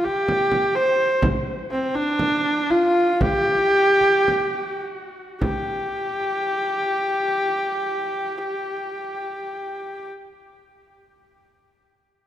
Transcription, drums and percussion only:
0.06 frame drum soft
0.28 frame drum medium
0.52 frame drum medium
1.22 frame drum medium
1.95 frame drum soft
2.19 frame drum medium
2.70 frame drum soft
3.21 frame drum medium
4.01 frame drum soft
4.28 frame drum medium
5.41 frame drum medium

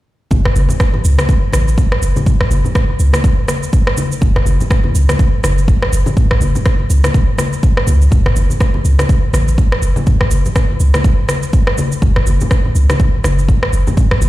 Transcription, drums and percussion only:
0.31 kick loud
0.31 low conga medium
0.31 shaker soft
0.45 kick medium
0.45 cross-stick medium
0.56 high conga medium
0.56 shaker medium
0.69 low conga medium
0.69 shaker medium
0.80 kick loud
0.80 cross-stick medium
0.80 shaker soft
0.94 high conga medium
0.94 low conga medium
1.05 shaker medium
1.18 cross-stick medium
1.18 high conga loud
1.18 shaker soft
1.29 kick loud
1.29 shaker soft
1.53 cross-stick medium
1.53 high conga medium
1.53 shaker medium
1.68 shaker soft
1.78 kick loud
1.78 shaker soft
1.92 cross-stick medium
2.02 shaker medium
2.16 high conga medium
2.16 low conga medium
2.16 shaker soft
2.26 kick loud
2.26 low conga medium
2.26 shaker soft
2.41 kick medium
2.41 cross-stick medium
2.51 high conga medium
2.51 shaker medium
2.64 low conga medium
2.64 shaker medium
2.75 kick loud
2.75 cross-stick medium
2.75 shaker soft
2.89 high conga medium
3.00 shaker medium
3.13 cross-stick medium
3.13 high conga medium
3.13 shaker medium
3.24 kick loud
3.24 shaker soft
3.48 cross-stick medium
3.48 high conga medium
3.48 shaker medium
3.63 shaker soft
3.73 kick loud
3.73 shaker soft
3.87 cross-stick medium
3.97 high conga loud
3.97 shaker medium
4.12 shaker medium
4.21 kick loud
4.21 low conga medium
4.21 shaker soft
4.36 kick medium
4.36 cross-stick medium
4.46 high conga medium
4.46 shaker medium
4.61 low conga medium
4.61 shaker medium
4.71 kick loud
4.71 cross-stick medium
4.71 shaker soft
4.84 high conga medium
4.84 low conga medium
4.95 shaker medium
5.09 cross-stick medium
5.09 high conga loud
5.09 shaker medium
5.19 kick loud
5.19 shaker soft
5.43 cross-stick medium
5.43 high conga medium
5.43 shaker medium
5.58 shaker medium
5.68 kick loud
5.68 shaker soft
5.82 cross-stick medium
5.93 shaker medium
6.06 high conga medium
6.06 low conga loud
6.06 shaker medium
6.17 kick loud
6.17 low conga medium
6.17 shaker soft
6.31 kick medium
6.31 cross-stick medium
6.41 high conga medium
6.41 shaker medium
6.55 low conga medium
6.55 shaker medium
6.66 kick loud
6.66 cross-stick medium
6.66 shaker soft
6.79 high conga medium
6.90 shaker medium
7.04 cross-stick medium
7.04 high conga loud
7.04 shaker medium
7.14 kick loud
7.14 shaker soft
7.38 cross-stick medium
7.38 high conga loud
7.38 shaker medium
7.53 shaker soft
7.63 kick loud
7.63 shaker soft
7.77 cross-stick medium
7.87 high conga loud
7.87 shaker medium
8.02 shaker medium
8.11 kick loud
8.11 low conga medium
8.11 shaker soft
8.26 kick medium
8.26 cross-stick medium
8.36 high conga medium
8.36 shaker medium
8.50 low conga medium
8.50 shaker soft
8.60 kick loud
8.60 cross-stick medium
8.60 shaker soft
8.74 high conga medium
8.74 low conga medium
8.85 shaker medium
8.99 cross-stick medium
8.99 high conga loud
8.99 shaker soft
9.09 kick loud
9.09 shaker soft
9.33 cross-stick medium
9.33 high conga medium
9.33 shaker medium
9.48 shaker soft
9.58 kick loud
9.58 shaker soft
9.72 cross-stick medium
9.82 shaker medium
9.96 high conga medium
9.96 low conga medium
9.96 shaker soft
10.07 kick loud
10.07 low conga medium
10.07 shaker soft
10.21 kick medium
10.21 cross-stick medium
10.31 high conga medium
10.31 shaker medium
10.46 low conga medium
10.46 shaker soft
10.56 kick loud
10.56 cross-stick medium
10.56 shaker soft
10.70 high conga medium
10.80 shaker medium
10.94 cross-stick medium
10.94 high conga loud
10.94 shaker soft
11.04 kick loud
11.04 shaker soft
11.29 cross-stick medium
11.29 high conga medium
11.29 shaker medium
11.43 shaker soft
11.53 kick loud
11.53 shaker soft
11.67 cross-stick medium
11.78 high conga loud
11.78 shaker medium
11.92 shaker soft
12.02 kick loud
12.02 low conga medium
12.02 shaker soft
12.16 kick medium
12.16 cross-stick medium
12.27 high conga medium
12.27 shaker medium
12.41 low conga medium
12.41 shaker soft
12.51 kick loud
12.51 cross-stick medium
12.51 shaker soft
12.65 high conga medium
12.65 low conga medium
12.75 shaker medium
12.90 cross-stick medium
12.90 high conga loud
12.90 shaker soft
13.00 kick loud
13.00 shaker soft
13.24 cross-stick medium
13.24 high conga medium
13.24 shaker medium
13.39 shaker soft
13.48 kick loud
13.48 shaker soft
13.63 cross-stick medium
13.73 shaker medium
13.87 high conga medium
13.87 low conga medium
13.87 shaker soft
13.97 kick loud
13.97 low conga medium
13.97 shaker soft
14.11 kick medium
14.11 cross-stick medium
14.22 high conga medium
14.22 shaker medium

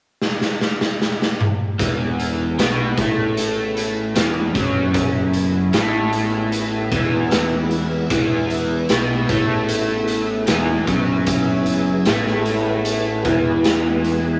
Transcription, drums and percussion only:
0.22 snare medium
0.41 snare medium
0.61 snare medium
0.81 snare medium
1.02 snare medium
1.22 snare medium
1.41 mid tom loud
1.79 kick loud
1.79 closed hi-hat medium
2.19 closed hi-hat medium
2.59 snare loud
2.59 closed hi-hat medium
2.98 kick loud
2.98 closed hi-hat medium
3.37 closed hi-hat medium
3.77 closed hi-hat medium
4.15 snare loud
4.15 closed hi-hat loud
4.55 kick loud
4.55 closed hi-hat medium
4.94 kick loud
4.94 closed hi-hat medium
5.33 closed hi-hat medium
5.73 snare loud
5.73 closed hi-hat medium
6.12 closed hi-hat medium
6.52 closed hi-hat medium
6.92 kick loud
6.92 snare soft
6.92 closed hi-hat medium
7.31 snare loud
7.31 closed hi-hat medium
7.71 closed hi-hat medium
8.10 kick loud
8.10 closed hi-hat medium
8.50 closed hi-hat medium
8.89 snare loud
8.89 closed hi-hat medium
9.29 kick loud
9.29 closed hi-hat medium
9.69 closed hi-hat loud
10.07 closed hi-hat medium
10.47 snare loud
10.47 closed hi-hat loud
10.87 kick loud
10.87 closed hi-hat medium
11.26 kick loud
11.26 closed hi-hat loud
11.66 closed hi-hat medium
12.05 snare loud
12.05 closed hi-hat medium
12.26 snare soft
12.45 closed hi-hat medium
12.85 closed hi-hat medium
13.25 kick loud
13.25 closed hi-hat medium
13.64 snare loud
13.64 closed hi-hat medium
14.04 closed hi-hat medium

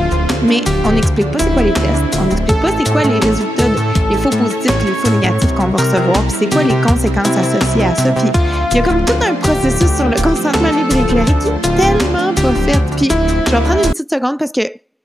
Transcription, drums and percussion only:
0.11 cabasa soft
0.30 snare loud
0.30 clap loud
0.30 closed hi-hat medium
0.30 cabasa soft
0.48 cabasa soft
0.66 open hi-hat medium
0.66 mid tom medium
0.66 cabasa medium
0.84 cabasa soft
1.03 kick loud
1.03 closed hi-hat loud
1.03 cabasa soft
1.21 cabasa soft
1.39 snare soft
1.39 closed hi-hat medium
1.39 cabasa medium
1.58 cabasa soft
1.76 snare loud
1.76 clap loud
1.76 closed hi-hat loud
1.76 cabasa soft
1.94 cabasa soft
2.12 open hi-hat medium
2.12 cabasa medium
2.31 cabasa soft
2.49 kick loud
2.49 closed hi-hat medium
2.49 cabasa soft
2.67 cabasa soft
2.86 closed hi-hat medium
2.86 cabasa medium
3.04 cabasa soft
3.22 snare loud
3.22 clap medium
3.22 closed hi-hat medium
3.22 cabasa soft
3.40 cabasa soft
3.59 kick medium
3.59 open hi-hat medium
3.59 mid tom medium
3.59 cabasa medium
3.77 cabasa soft
3.95 kick loud
3.95 closed hi-hat medium
3.95 cabasa soft
4.14 cabasa soft
4.32 closed hi-hat medium
4.32 cabasa medium
4.50 cabasa soft
4.68 snare loud
4.68 clap medium
4.68 closed hi-hat loud
4.68 cabasa soft
4.87 cabasa soft
5.05 open hi-hat medium
5.05 cabasa medium
5.23 cabasa soft
5.42 kick loud
5.42 closed hi-hat medium
5.42 cabasa soft
5.60 cabasa soft
5.78 closed hi-hat medium
5.78 cabasa medium
5.97 cabasa soft
6.15 snare loud
6.15 clap medium
6.15 closed hi-hat medium
6.15 cabasa soft
6.33 cabasa soft
6.52 open hi-hat medium
6.52 mid tom medium
6.52 cabasa medium
6.70 cabasa soft
6.88 kick loud
6.88 closed hi-hat medium
6.88 cabasa soft
7.06 cabasa soft
7.25 snare soft
7.25 closed hi-hat medium
7.25 cabasa medium
7.43 cabasa soft
7.61 snare loud
7.61 clap medium
7.61 closed hi-hat medium
7.61 cabasa soft
7.80 cabasa soft
7.98 open hi-hat medium
7.98 cabasa medium
8.16 cabasa soft
8.34 kick loud
8.34 closed hi-hat medium
8.34 cabasa soft
8.53 cabasa soft
8.71 closed hi-hat medium
8.71 cabasa medium
8.89 cabasa soft
9.08 snare loud
9.08 clap medium
9.08 closed hi-hat medium
9.08 cabasa soft
9.26 cabasa soft
9.44 kick medium
9.44 open hi-hat medium
9.44 mid tom medium
9.44 cabasa medium
9.62 cabasa soft
9.81 kick loud
9.81 closed hi-hat medium
9.81 cabasa soft
9.99 cabasa soft
10.17 closed hi-hat medium
10.17 cabasa medium
10.36 cabasa soft
10.54 snare loud
10.54 clap medium
10.54 closed hi-hat medium
10.54 cabasa soft
10.72 cabasa soft
10.91 open hi-hat medium
10.91 cabasa medium
11.09 cabasa soft
11.27 kick loud
11.27 closed hi-hat medium
11.27 cabasa soft
11.45 cabasa soft
11.64 closed hi-hat medium
11.64 cabasa medium
11.82 cabasa soft
12.00 snare loud
12.00 clap medium
12.00 closed hi-hat medium
12.00 cabasa soft
12.19 cabasa soft
12.37 open hi-hat medium
12.37 mid tom medium
12.37 cabasa medium
12.55 cabasa soft
12.73 kick loud
12.73 closed hi-hat medium
12.73 cabasa soft
12.92 cabasa soft
13.10 snare soft
13.10 closed hi-hat medium
13.10 cabasa medium
13.28 cabasa soft
13.47 snare loud
13.47 clap loud
13.47 closed hi-hat medium
13.47 cabasa soft
13.65 cabasa soft
13.83 open hi-hat medium
13.83 cabasa medium

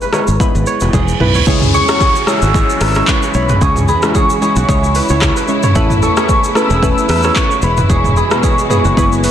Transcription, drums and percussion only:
0.01 shaker medium
0.13 cross-stick loud
0.13 low bongo medium
0.13 shaker medium
0.27 shaker medium
0.40 kick loud
0.40 low conga medium
0.40 shaker medium
0.55 shaker medium
0.66 shaker soft
0.80 low bongo medium
0.80 shaker soft
0.93 kick medium
0.93 high tom medium
0.93 high bongo medium
0.93 low conga medium
0.93 shaker medium
1.08 shaker medium
1.20 mid tom medium
1.35 floor tom medium
1.35 shaker medium
1.47 kick loud
1.47 shaker medium
1.62 mid tom loud
1.62 shaker medium
1.74 shaker medium
1.88 cross-stick loud
1.88 shaker medium
2.01 kick medium
2.01 shaker medium
2.16 shaker medium
2.27 cross-stick loud
2.27 shaker medium
2.42 shaker medium
2.54 kick loud
2.54 shaker medium
2.70 shaker medium
2.81 cross-stick loud
2.81 open hi-hat medium
2.81 shaker medium
2.95 cross-stick loud
2.95 shaker medium
3.08 kick loud
3.08 clap medium
3.08 shaker medium
3.23 shaker medium
3.34 shaker medium
3.49 mid tom loud
3.49 shaker medium
3.61 kick loud
3.61 shaker medium
3.76 mid tom loud
3.76 shaker medium
3.88 shaker medium
4.02 cross-stick loud
4.02 shaker medium
4.15 kick medium
4.15 shaker medium
4.30 shaker medium
4.42 shaker medium
4.56 shaker medium
4.69 kick loud
4.69 shaker medium
4.84 shaker medium
4.95 open hi-hat medium
4.95 shaker medium
5.09 shaker soft
5.22 kick medium
5.22 cross-stick medium
5.22 clap medium
5.22 shaker medium
5.36 shaker medium
5.48 shaker medium
5.63 mid tom loud
5.63 shaker medium
5.75 kick loud
5.75 shaker medium
5.90 mid tom loud
5.90 shaker medium
6.02 shaker medium
6.17 cross-stick loud
6.17 shaker medium
6.29 kick medium
6.29 shaker medium
6.44 shaker medium
6.55 cross-stick loud
6.55 shaker medium
6.70 shaker medium
6.83 kick loud
6.83 shaker medium
6.98 shaker medium
7.09 cross-stick loud
7.09 open hi-hat medium
7.09 shaker medium
7.23 cross-stick loud
7.23 shaker medium
7.36 kick loud
7.36 clap medium
7.36 shaker medium
7.51 shaker medium
7.62 shaker medium
7.77 mid tom loud
7.77 shaker medium
7.90 kick loud
7.90 shaker medium
8.04 mid tom loud
8.04 shaker medium
8.17 shaker medium
8.31 cross-stick loud
8.31 shaker medium
8.43 kick medium
8.43 shaker medium
8.59 shaker medium
8.70 mid tom medium
8.70 shaker medium
8.85 shaker medium
8.97 kick loud
8.97 shaker medium
9.12 shaker medium
9.24 open hi-hat medium
9.24 shaker medium

